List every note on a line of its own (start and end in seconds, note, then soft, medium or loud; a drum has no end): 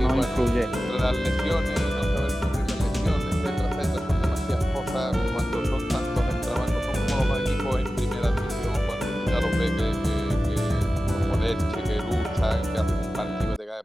0.00 0.73 G3 medium
0.00 0.73 B3 medium
0.00 0.74 D4 medium
0.00 0.20 F#4 loud
0.00 0.32 F#4 medium
0.00 0.74 F#4 medium
0.00 0.32 A4 medium
0.00 0.97 A4 medium
0.00 1.01 A4 loud
0.00 0.33 B4 loud
0.00 0.97 F#5 medium
0.00 0.97 B5 medium
0.09 0.34 F#1 medium
0.09 cross-stick loud
0.09 shaker medium
0.22 0.76 E4 loud
0.22 open hi-hat medium
0.22 low bongo medium
0.22 shaker loud
0.35 0.47 G1 medium
0.35 0.44 F#4 medium
0.35 0.44 A4 medium
0.35 0.44 B4 medium
0.35 shaker medium
0.47 kick loud
0.47 high bongo medium
0.47 shaker medium
0.62 shaker soft
0.73 0.94 G3 medium
0.73 0.94 B3 medium
0.73 0.95 D4 medium
0.73 0.83 F#4 medium
0.73 0.95 F#4 medium
0.73 0.83 A4 medium
0.73 0.83 B4 medium
0.73 0.95 B4 medium
0.73 1.80 C5 loud
0.73 cross-stick medium
0.73 open hi-hat medium
0.73 low conga medium
0.73 shaker loud
0.88 low bongo medium
0.98 1.23 C2 loud
0.98 1.82 G3 medium
0.98 1.82 C4 medium
0.98 1.83 D4 medium
0.98 1.07 D#4 medium
0.98 1.09 E4 loud
0.98 1.09 B4 medium
0.98 1.83 C5 medium
0.98 1.09 D5 loud
0.98 3.04 D5 medium
0.98 3.04 E5 medium
0.98 3.04 D6 medium
0.98 kick loud
0.98 low conga medium
0.98 shaker medium
1.07 1.86 E4 medium
1.14 shaker medium
1.25 1.73 C2 loud
1.25 open hi-hat soft
1.25 shaker medium
1.39 1.47 E4 medium
1.39 1.47 B4 medium
1.39 1.47 D5 medium
1.39 cross-stick loud
1.39 low bongo medium
1.39 shaker soft
1.50 kick loud
1.50 high bongo medium
1.50 shaker medium
1.65 low bongo medium
1.65 shaker medium
1.76 2.00 C2 loud
1.76 1.86 E4 medium
1.76 1.86 B4 medium
1.76 2.55 B4 loud
1.76 1.87 D5 medium
1.76 cross-stick medium
1.76 snare medium
1.76 open hi-hat medium
1.76 shaker medium
1.91 shaker medium
2.02 2.16 B1 medium
2.02 2.39 E4 medium
2.02 2.39 B4 medium
2.02 2.39 D5 loud
2.02 kick loud
2.02 high bongo medium
2.02 low conga medium
2.02 shaker medium
2.17 2.40 C2 loud
2.17 shaker medium
2.28 open hi-hat medium
2.28 low bongo medium
2.28 shaker loud
2.42 2.53 C2 medium
2.42 2.50 E4 medium
2.42 2.51 B4 medium
2.42 2.51 D5 medium
2.42 cross-stick loud
2.42 shaker medium
2.54 2.78 B1 loud
2.54 2.79 G5 medium
2.54 kick medium
2.54 high bongo medium
2.54 shaker loud
2.69 snare medium
2.69 shaker medium
2.80 2.93 A1 medium
2.80 3.01 G3 medium
2.80 3.01 C4 medium
2.80 3.02 D4 medium
2.80 2.90 E4 medium
2.80 3.02 E4 medium
2.80 3.02 F#4 loud
2.80 2.90 B4 medium
2.80 2.90 D5 medium
2.80 3.05 B5 medium
2.80 kick loud
2.80 open hi-hat medium
2.80 low conga medium
2.80 shaker medium
2.94 3.05 A1 medium
2.94 snare medium
2.94 low bongo medium
2.94 shaker soft
3.05 3.29 D2 loud
3.05 3.89 F#3 medium
3.05 3.89 C#4 medium
3.05 3.90 D4 medium
3.05 3.16 E4 medium
3.05 3.90 E4 medium
3.05 3.16 F#4 medium
3.05 3.14 G4 medium
3.05 3.44 A4 loud
3.05 5.11 C#5 medium
3.05 3.16 C#5 loud
3.05 5.11 F#5 medium
3.05 5.11 E6 medium
3.05 kick loud
3.05 low conga medium
3.05 shaker medium
3.14 3.93 A4 medium
3.21 shaker medium
3.32 3.79 D2 loud
3.32 open hi-hat soft
3.32 shaker medium
3.46 3.54 E4 medium
3.46 3.54 F#4 medium
3.46 3.81 F#4 loud
3.46 3.54 C#5 medium
3.46 cross-stick medium
3.46 low bongo medium
3.46 shaker soft
3.57 kick loud
3.57 high bongo medium
3.57 shaker medium
3.71 cross-stick medium
3.71 low bongo soft
3.71 shaker medium
3.83 4.07 D2 loud
3.83 3.93 E4 medium
3.83 4.08 E4 medium
3.83 3.93 F#4 medium
3.83 3.93 C#5 medium
3.83 open hi-hat medium
3.83 shaker medium
3.97 cross-stick medium
3.97 shaker medium
4.09 4.22 D2 medium
4.09 4.46 E4 medium
4.09 4.63 E4 medium
4.09 4.46 F#4 medium
4.09 4.46 C#5 loud
4.09 kick loud
4.09 high bongo medium
4.09 low conga medium
4.09 shaker medium
4.24 4.47 C#2 medium
4.24 cross-stick loud
4.24 shaker medium
4.35 open hi-hat medium
4.35 low bongo medium
4.35 shaker loud
4.49 4.60 D2 medium
4.49 4.57 E4 medium
4.49 4.58 F#4 medium
4.49 4.58 C#5 medium
4.49 shaker medium
4.61 5.02 F#4 loud
4.61 kick medium
4.61 high bongo medium
4.61 shaker medium
4.76 shaker soft
4.86 5.08 F#3 medium
4.86 5.08 C#4 medium
4.86 5.08 D4 medium
4.86 4.97 E4 medium
4.86 5.09 E4 medium
4.86 4.97 F#4 medium
4.86 5.09 F#4 medium
4.86 cross-stick medium
4.86 open hi-hat medium
4.86 low conga medium
4.86 shaker loud
5.01 low bongo medium
5.12 5.36 A#1 loud
5.12 5.96 A#3 medium
5.12 5.96 C4 medium
5.12 5.20 C#4 medium
5.12 5.23 D4 loud
5.12 5.97 F4 medium
5.12 5.23 A4 medium
5.12 5.55 A#4 loud
5.12 6.92 C5 medium
5.12 5.23 C5 loud
5.12 6.92 A5 medium
5.12 5.97 A5 medium
5.12 6.92 D6 medium
5.12 kick loud
5.12 low conga medium
5.12 shaker medium
5.20 6.00 D4 medium
5.27 shaker medium
5.39 5.86 A#1 loud
5.39 open hi-hat soft
5.39 shaker medium
5.53 5.61 D4 medium
5.53 5.61 A4 medium
5.53 5.93 A4 loud
5.53 5.61 C5 medium
5.53 cross-stick loud
5.53 low bongo medium
5.53 shaker soft
5.64 kick loud
5.64 high bongo medium
5.64 shaker medium
5.78 low bongo medium
5.78 shaker medium
5.90 6.14 A#1 loud
5.90 6.00 D4 medium
5.90 6.17 F4 loud
5.90 6.00 A4 medium
5.90 6.00 C5 medium
5.90 snare medium
5.90 open hi-hat medium
5.90 shaker medium
6.04 shaker medium
6.16 6.29 A1 loud
6.16 6.53 D4 medium
6.16 6.45 F4 loud
6.16 6.53 A4 medium
6.16 6.53 C5 loud
6.16 kick loud
6.16 high bongo medium
6.16 low conga medium
6.16 shaker medium
6.30 6.54 A#1 loud
6.30 shaker medium
6.42 6.71 D4 loud
6.42 open hi-hat medium
6.42 low bongo medium
6.42 shaker loud
6.56 6.67 A#1 medium
6.56 6.64 D4 medium
6.56 6.64 A4 medium
6.56 6.65 C5 medium
6.56 cross-stick loud
6.56 shaker medium
6.67 6.92 A1 loud
6.67 6.97 D5 loud
6.67 kick medium
6.67 high bongo medium
6.67 shaker medium
6.83 shaker medium
6.93 7.07 G1 medium
6.93 7.77 G3 medium
6.93 7.77 B3 medium
6.93 7.78 D4 medium
6.93 7.78 F#4 medium
6.93 7.02 G#4 medium
6.93 9.24 A4 medium
6.93 7.04 A4 medium
6.93 7.04 B4 medium
6.93 7.21 B4 loud
6.93 9.24 F#5 medium
6.93 9.24 B5 medium
6.93 open hi-hat medium
6.93 low conga medium
6.93 shaker loud
7.02 7.81 A4 loud
7.08 7.19 G1 medium
7.08 snare medium
7.08 low bongo medium
7.20 7.43 G1 loud
7.20 7.30 F#4 medium
7.20 7.30 A4 medium
7.20 7.30 B4 loud
7.20 7.49 B4 loud
7.20 kick loud
7.20 low conga medium
7.20 shaker medium
7.34 shaker medium
7.45 7.93 G1 loud
7.45 7.97 A4 loud
7.45 open hi-hat soft
7.45 shaker medium
7.60 7.68 F#4 medium
7.60 7.68 A4 medium
7.60 7.68 B4 medium
7.60 cross-stick loud
7.60 low bongo medium
7.60 shaker soft
7.71 kick loud
7.71 high bongo medium
7.71 shaker medium
7.85 cross-stick medium
7.85 low bongo soft
7.85 shaker medium
7.97 8.21 G1 loud
7.97 8.07 F#4 medium
7.97 8.07 A4 medium
7.97 8.07 B4 medium
7.97 open hi-hat medium
7.97 shaker medium
8.11 cross-stick medium
8.11 shaker medium
8.23 8.36 G1 loud
8.23 8.60 F#4 loud
8.23 8.52 G4 loud
8.23 8.60 A4 medium
8.23 8.60 B4 loud
8.23 kick loud
8.23 high bongo medium
8.23 low conga medium
8.23 shaker medium
8.37 8.61 F#1 medium
8.37 cross-stick loud
8.37 shaker medium
8.49 8.78 E4 loud
8.49 open hi-hat medium
8.49 low bongo medium
8.49 shaker loud
8.63 8.74 G1 medium
8.63 8.71 F#4 medium
8.63 8.71 A4 medium
8.63 8.72 B4 medium
8.63 shaker medium
8.74 9.04 D5 loud
8.74 kick loud
8.74 high bongo medium
8.74 shaker medium
8.89 shaker soft
9.00 9.22 G3 medium
9.00 9.22 B3 medium
9.00 9.22 D4 medium
9.00 9.11 F#4 medium
9.00 9.23 F#4 medium
9.00 9.11 A4 medium
9.00 9.11 B4 medium
9.00 9.27 B4 loud
9.00 9.23 B4 medium
9.00 cross-stick medium
9.00 open hi-hat medium
9.00 low conga medium
9.00 shaker loud
9.15 low bongo medium
9.26 9.50 C2 loud
9.26 10.10 G3 medium
9.26 10.10 C4 medium
9.26 10.10 D4 medium
9.26 9.36 E4 loud
9.26 10.11 E4 medium
9.26 9.37 B4 medium
9.26 9.81 C5 loud
9.26 10.11 C5 medium
9.26 11.32 D5 medium
9.26 9.37 D5 loud
9.26 11.32 E5 medium
9.26 11.32 D6 medium
9.26 kick loud
9.26 high tom medium
9.26 low conga medium
9.26 shaker medium
9.41 shaker medium
9.53 10.00 C2 loud
9.53 open hi-hat medium
9.53 high tom medium
9.53 shaker medium
9.67 9.75 E4 medium
9.67 9.75 B4 medium
9.67 9.75 D5 medium
9.67 low bongo medium
9.67 shaker medium
9.79 10.33 E4 loud
9.79 kick loud
9.79 mid tom medium
9.79 high bongo medium
9.79 shaker medium
9.93 low bongo soft
9.93 shaker medium
10.04 10.28 C2 loud
10.04 10.14 E4 medium
10.04 10.14 B4 medium
10.04 10.14 D5 medium
10.04 open hi-hat medium
10.04 mid tom medium
10.04 shaker medium
10.18 shaker soft
10.30 10.43 B1 loud
10.30 10.57 D4 medium
10.30 10.67 E4 medium
10.30 10.67 B4 medium
10.30 10.67 D5 loud
10.30 kick loud
10.30 mid tom medium
10.30 high bongo medium
10.30 low conga medium
10.30 shaker medium
10.44 10.55 C2 medium
10.44 mid tom medium
10.44 shaker medium
10.56 10.73 D4 medium
10.56 mid tom loud
10.56 open hi-hat medium
10.56 low bongo medium
10.56 shaker loud
10.70 10.81 C2 loud
10.70 10.78 E4 medium
10.70 11.08 E4 loud
10.70 10.79 D5 medium
10.70 mid tom medium
10.70 shaker medium
10.81 10.95 B1 medium
10.81 kick medium
10.81 floor tom loud
10.81 high bongo medium
10.81 shaker medium
10.96 11.07 A1 medium
10.96 floor tom medium
10.96 shaker soft
11.07 11.29 G3 medium
11.07 11.29 C4 medium
11.07 11.29 D4 medium
11.07 11.17 E4 medium
11.07 11.76 E4 loud
11.07 11.30 E4 medium
11.07 11.18 B4 medium
11.07 11.30 B4 loud
11.07 11.18 D5 medium
11.07 floor tom loud
11.07 open hi-hat medium
11.07 low conga medium
11.07 shaker loud
11.22 11.33 A1 medium
11.22 floor tom loud
11.22 low bongo medium
11.22 shaker soft
11.33 11.57 D2 loud
11.33 12.17 F#3 medium
11.33 12.17 C#4 medium
11.33 12.17 D4 medium
11.33 11.43 E4 loud
11.33 12.18 E4 medium
11.33 11.43 F#4 medium
11.33 12.18 A4 medium
11.33 11.44 C#5 loud
11.33 13.39 C#5 medium
11.33 13.39 F#5 medium
11.33 13.39 E6 medium
11.33 kick loud
11.33 low conga medium
11.33 shaker medium
11.48 shaker medium
11.59 12.07 D2 loud
11.59 shaker medium
11.73 11.82 E4 medium
11.73 11.82 F#4 medium
11.73 12.12 F#4 loud
11.73 11.82 C#5 medium
11.73 cross-stick loud
11.73 low bongo medium
11.73 shaker soft
11.85 kick loud
11.85 high bongo medium
11.85 shaker medium
11.99 cross-stick medium
11.99 high bongo soft
11.99 shaker medium
12.11 12.35 D2 loud
12.11 12.21 E4 medium
12.11 12.21 F#4 medium
12.11 12.28 F#4 loud
12.11 12.21 C#5 medium
12.11 shaker medium
12.25 12.63 D4 loud
12.25 cross-stick medium
12.25 shaker soft
12.36 12.50 D2 medium
12.36 13.20 F#3 medium
12.36 13.20 C#4 medium
12.36 13.21 D4 medium
12.36 12.74 E4 medium
12.36 13.21 E4 medium
12.36 12.74 F#4 medium
12.36 13.21 B4 medium
12.36 12.74 C#5 loud
12.36 kick loud
12.36 high bongo medium
12.36 low conga medium
12.36 shaker medium
12.51 12.75 C#2 medium
12.51 cross-stick loud
12.51 shaker medium
12.63 12.80 D4 medium
12.63 low bongo medium
12.63 shaker loud
12.77 12.88 D2 medium
12.77 12.85 E4 medium
12.77 13.15 E4 loud
12.77 12.85 F#4 medium
12.77 12.85 C#5 medium
12.77 shaker medium
12.88 kick medium
12.88 high bongo medium
12.88 shaker medium
13.03 shaker soft
13.14 13.24 E4 medium
13.14 13.56 E4 loud
13.14 13.24 F#4 medium
13.14 13.25 C#5 medium
13.14 cross-stick medium
13.14 low conga medium
13.14 shaker medium
13.29 low bongo medium
13.40 13.56 A#1 loud
13.40 13.56 F3 medium
13.40 13.56 A#3 medium
13.40 13.56 C4 medium
13.40 13.50 D4 medium
13.40 13.56 D4 medium
13.40 13.50 A4 medium
13.40 13.56 A4 medium
13.40 13.56 C5 medium
13.40 13.50 C5 loud
13.40 13.56 A5 medium
13.40 13.56 D6 medium
13.40 kick loud
13.40 low conga medium
13.40 shaker medium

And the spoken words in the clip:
no bueno, influye. entre las lesiones y no saber cubrir las lesiones, etcétera, etcétera, son demasiadas cosas que cuando son tantos entrabancos, son como los equipos en primera división, cuando tú ya los ves que, que, que como Lerche, que luchan, que hacen un partido y te cae,